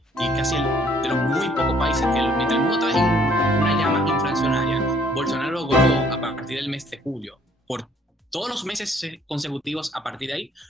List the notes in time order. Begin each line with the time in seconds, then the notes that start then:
0.17 C2 C3 E4 C5 G5 C6, triangle
0.52 F4 D5 D6
0.63 G3 C4 E4
0.87 G4 E5 E6
1.09 G3 C4 D4 E4 C5 G5 G6
1.33 A4 F5 F6
1.56 C2 C3 C4 G4 E5 A#5 E6
1.80 E4 C5 C6
1.97 A4
2.02 A#3 C4 E4 G4 G5
2.47 A#3 C4 E4
2.93 A1 A2 A3 C4 F4 A4 A5 C6
3.28 E4 C5 C6
3.38 G#1 G#2 F3 C4 F4
3.42 F4
3.62 F4 D5 D6
3.84 G1 G2 G3 B3 D4 G4 E5 B5 E6
4.08 F4 D5 D6
4.26 D5
4.31 C2 C3 E4 C5 C6
4.79 G3 C4 E4
5.25 G3 C4 E4
5.71 C2 C3 E3 G3 C4 E4 G4 C5 E5 G5 C6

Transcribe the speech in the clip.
y casi de los muy pocos países que mientras el mundo estaba en una llama inflacionaria, Bolsonaro logró a partir del mes de julio, por todos los meses consecutivos a partir de ahí,